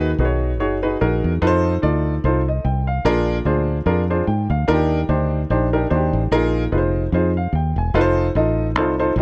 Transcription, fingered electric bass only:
Already playing: D#2
0.18 B1
0.60 F#1
1.01 A#1
1.24 E2
1.42 F2
1.83 D2
2.24 C2
2.65 C2
3.05 A#1
3.45 D2
3.86 F2
4.27 G#2
4.50 D2
4.68 D#2
5.09 D2
5.50 A#1
5.91 D#2
6.13 A1
6.31 A#1
6.72 F1
7.12 F2
7.53 D#2
7.76 E1
7.94 F1
8.35 A1
8.75 C2
9.16 A#1

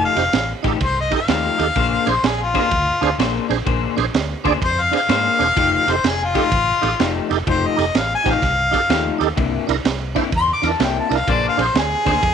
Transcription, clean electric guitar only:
Already playing: F3 A3 D#4 G4
0.17 muted clean electric guitar stroke
0.33 muted clean electric guitar stroke
0.64 F3 A3 D#4 G4
0.81 muted clean electric guitar stroke
1.12 muted clean electric guitar stroke
1.28 F3 A3 D#4 G4
1.59 muted clean electric guitar stroke
1.76 A#3 D4 G#4 C5
2.07 muted clean electric guitar stroke
2.24 muted clean electric guitar stroke
2.55 A#3 D4 G#4 C5
2.71 muted clean electric guitar stroke
3.02 muted clean electric guitar stroke
3.19 A#3 D4 G#4 C5
3.49 muted clean electric guitar stroke
3.66 A#3 D4 G#4 C5
3.97 muted clean electric guitar stroke
4.14 muted clean electric guitar stroke
4.45 A#3 D4 G#4 C5
4.61 muted clean electric guitar stroke
4.92 muted clean electric guitar stroke
5.09 A#3 D4 G#4 C5
5.40 muted clean electric guitar stroke
5.56 F3 A3 D#4 G4
5.88 muted clean electric guitar stroke
6.04 muted clean electric guitar stroke
6.35 F3 A3 D#4 G4
6.52 muted clean electric guitar stroke
6.83 muted clean electric guitar stroke
6.99 F3 A3 D#4 G4
7.31 muted clean electric guitar stroke
7.47 F3 A3 D#4 G4
7.78 muted clean electric guitar stroke
7.95 muted clean electric guitar stroke
8.26 F3 A3 D#4 G4
8.42 muted clean electric guitar stroke
8.73 muted clean electric guitar stroke
8.89 F3 A3 D#4 G4
9.20 muted clean electric guitar stroke
9.36 C3 A#3 D4 E4
9.68 muted clean electric guitar stroke
9.85 muted clean electric guitar stroke
10.16 C3 A#3 D4 E4
10.32 muted clean electric guitar stroke
10.63 muted clean electric guitar stroke
10.80 C3 A#3 D4 E4
11.11 muted clean electric guitar stroke
11.28 A#3 D4 G#4 C5
11.59 muted clean electric guitar stroke
11.76 muted clean electric guitar stroke
12.07 A#3 D4 G#4 C5
12.23 muted clean electric guitar stroke

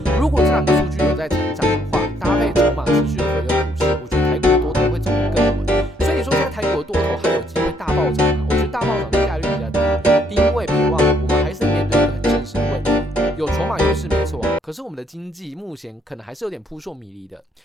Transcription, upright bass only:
0.06 C#2
0.37 D2
1.31 F2
1.62 G1
1.93 A1
2.24 A#1
2.55 C2
2.86 D2
3.18 D#2
4.12 D2
4.43 A#1
4.75 A1
5.06 G1
5.99 D#2
6.94 E2
7.88 D2
8.81 C2
9.12 C2
9.44 D2
9.74 D#2
10.05 F2
10.37 D#2
10.69 D2
11.61 G1
12.54 G1
13.48 D#2
13.80 D2
14.11 D#2
14.42 E2

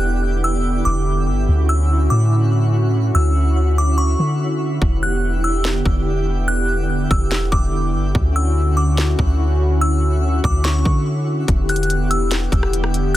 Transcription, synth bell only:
Already playing: F#6
0.44 E6
0.85 D6
1.69 E6
2.10 D6
3.15 E6
3.78 D6
3.98 C#6
5.03 F#6
5.44 E6
6.48 F#6
7.11 E6
7.52 D6
8.36 E6
8.77 D6
9.81 E6
10.45 D6
10.64 C#6
11.69 F#6
12.11 E6

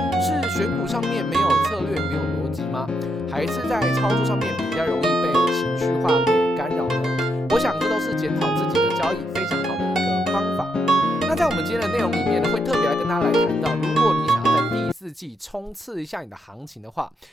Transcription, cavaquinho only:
Already playing: G#5
0.12 F#5
0.43 F5
1.03 C5
1.34 C#5
1.50 C#5
1.65 D#5
1.96 F5
3.48 D#5
3.82 D5
3.97 C5
4.10 A#4
4.41 C5
4.59 C5
4.72 E5
5.03 D#5
5.34 C#5
5.47 C5
6.08 A#4
6.27 A4
6.90 C5
7.04 C5
7.19 F5
7.50 D#5
7.81 C5
8.41 G#4
8.75 A#4
8.90 A#4
9.03 C5
9.35 F5
9.51 F5
9.64 G#5
9.96 F#5
10.26 D#5
10.88 C#5
11.21 D#5
11.37 D#5
11.51 F5
11.82 D#5
11.99 D#5
12.13 F#5
12.44 F5
12.73 D5
13.34 A#4
13.66 C5
13.83 C5
13.96 C#5
14.28 C#5
14.45 C#5
14.57 F5

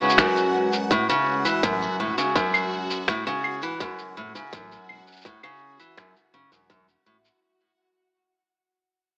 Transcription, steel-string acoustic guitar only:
0.00 C#3
0.18 F#2
0.92 A2
1.09 C#3
1.45 E3
1.64 F#2
2.00 A2
2.18 C#3
2.36 F#2
3.08 A2
3.27 C#3
3.63 E3
3.81 F#2
4.17 A2
4.35 C#3
4.53 F#2
5.26 A2
5.44 C#3
5.79 E3
5.98 F#2
6.34 C#3
6.52 F#2
6.70 F#2
7.06 A2

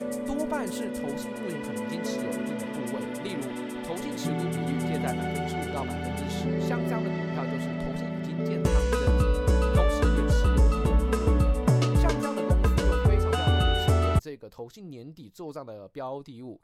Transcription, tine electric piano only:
Already playing: B3 A4 C#5 D5
2.04 B3 A4 C#5 E5
3.97 B3 A4 C#5 D5
4.24 E3 B3 F#4 G4 A4 D5
6.44 E3 B3 F#4 G4 A4 C#5
6.53 D5
8.38 E3 B3 F#4 G4 A4 D5

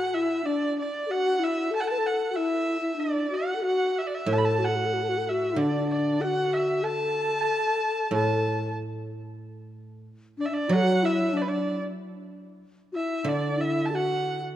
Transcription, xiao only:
Already playing: F#4
0.14 E4
0.45 D4
1.06 F#4 A4
1.39 E4
1.71 A4
1.84 A4
1.92 B4
1.98 A4
2.32 F#4
2.37 E4
2.81 E4
2.96 D4
3.30 F#4
3.56 A4
3.62 F#4
4.28 A4
4.59 F#4
4.69 A4
4.76 F#4
4.86 A4
4.94 F#4
5.03 A4
5.09 F#4
5.18 A4
5.26 A4
5.31 F#4
5.57 D4
6.21 F#4 A4
6.83 A4
8.12 A4
10.38 D4
10.50 D4
10.69 F#4
10.75 A4
10.83 F#4
11.03 E4
11.33 D4
11.47 D4
12.92 E4 F#4
13.24 D4
13.58 E4
13.91 F#4 A4

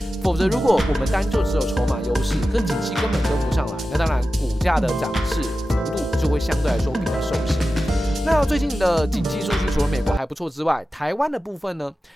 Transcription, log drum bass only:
Already playing: F1
0.79 F1
1.06 G1
1.34 G1
1.77 A#1
2.15 G1
3.13 A#1
3.25 A1
3.52 A1
3.95 A1
4.34 G1
5.16 G1
5.43 A1
5.70 A1
6.13 C2
6.52 A1
7.50 C2
7.61 A1
7.88 G1
8.31 G1
8.70 F1
9.52 F1
9.79 G1
10.07 G1

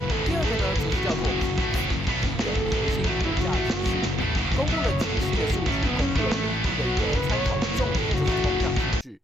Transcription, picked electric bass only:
0.10 G#1
0.27 F#1
0.43 A1
0.59 F#1
0.76 F#1
0.93 A1
1.11 F#1
1.25 F#1
1.41 F#1
1.58 A1
1.74 F#1
1.90 F#1
2.07 B1
2.24 F#1
2.40 F#1
2.56 F#1
2.72 G#1
2.88 F#1
3.05 A1
3.21 F#1
3.37 F#1
3.54 A1
3.71 F#1
3.86 F#1
4.05 F#1
4.21 A1
4.36 F#1
4.52 F#1
4.68 B1
4.85 F#1
5.03 F#1
5.17 F#1
5.34 G#1
5.50 F#1
5.66 A1
5.83 F#1
5.99 F#1
6.16 A1
6.32 A1
6.65 B1
6.97 F#1
7.14 F#1
7.30 B1
7.46 F#1
7.63 F#1
7.79 F#1
7.95 G#1
8.11 F#1
8.27 A1
8.44 F#1
8.60 F#1
8.77 A1

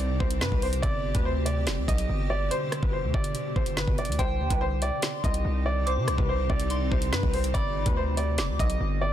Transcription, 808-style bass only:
Already playing: C2
0.20 C2
0.41 G2
0.52 C2
0.83 G1
1.15 D2
1.67 F1
1.78 D2
1.88 B1
2.09 G1
2.83 G1
3.04 D2
3.14 G1
3.56 G1
3.88 G1
4.09 D2
4.19 C2
4.40 D#2
4.50 C2
5.24 C2
5.45 C2
5.97 C3
6.08 C2
6.18 C2
6.50 C2
6.92 C2
7.13 G2
7.23 C2
7.55 G1
7.86 D2
8.38 F1
8.49 D2
8.59 B1
8.80 G1

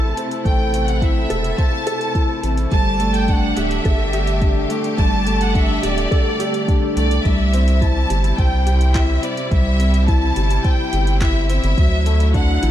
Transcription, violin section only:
Already playing: A5
0.46 G5
0.88 F#5
1.02 E5
1.59 A5
2.73 A5
3.15 G5
3.29 F#5
3.58 E5
4.98 A5
5.41 F#5
5.55 E5
5.84 D5
6.97 D5
7.25 E5
7.82 A5
8.39 G5
8.96 E5
9.24 D5
9.52 E5
10.09 A5
10.65 G5
11.21 E5
11.49 E5
12.34 F#5

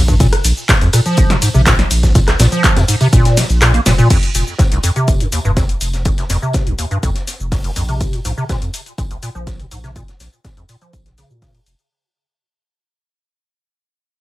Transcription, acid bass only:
0.08 G2
0.20 A#2
0.69 A#2
0.81 A#1
0.93 A#2
1.06 F3
1.30 A#2
1.42 G#2
1.54 C3
1.66 A#2
2.15 A#2
2.28 A#1
2.39 A#2
2.52 F3
2.76 A#2
2.88 G#2
3.01 C3
3.13 A#2
3.37 C3
3.62 A#2
3.74 A#3
3.86 A#2
3.98 A#2
4.10 F2
4.59 F2
4.72 F1
4.83 F2
4.96 C3
5.20 F2
5.32 D#2
5.45 G2
5.57 F2
6.05 F2
6.18 F1
6.30 F2
6.42 C3
6.67 F2
6.79 D#2
6.91 G2
7.03 F2
7.52 F2
7.64 F1
7.76 F2
7.89 C3
8.13 A#2
8.25 G#2
8.37 C3
8.49 A#2
8.98 A#2
9.11 A#1
9.23 A#2
9.35 F3
9.60 A#2
9.71 G#2
9.84 C3
9.96 A#2
10.45 A#2
10.57 A#1
10.69 A#2
10.82 F3
11.06 A#2
11.18 C#3
11.30 A#2
11.42 C#3

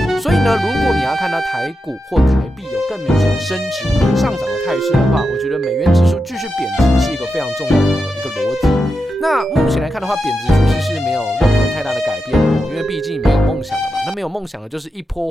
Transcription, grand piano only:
0.28 G1 G2 D3 G3 A#3 G4
0.75 D2 D3 G3 A#3 G4
2.16 C2 C3 D#3 A#3 C4 G4
3.09 G1 G2 D#3 A#3 C4 G4
3.84 A1
3.90 A#1
3.96 B1
4.01 C2 C3 D#3 G#3 C4 G4
4.94 C2 C3 D#3 G#3 C4 G4
5.86 F2 D#3 F3 G#3 C4 F4
6.78 C2 C3 D#3 G#3 C4 F4
7.70 G1 G2 D3 G3 B3 G4
8.63 D2 D3 G3 B3 G4
9.56 C2 C3 D#3 A#3 C4 G4
10.49 G1 G2 D#3 A#3 C4 G4
11.41 G#1 G#2 D#3 G#3 A#3 G#4
12.33 D#1 D#2 D#3 G#3 A#3 G#4
13.25 G#1 G#2 D#3 G#3 C4 F4

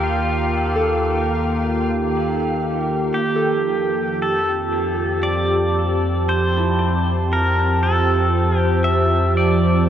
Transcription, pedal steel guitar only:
0.04 F4
3.14 G4
4.22 A4
5.23 D5
6.29 C5
7.33 A#4
7.83 A4
8.59 G4
8.84 E5
9.37 D5

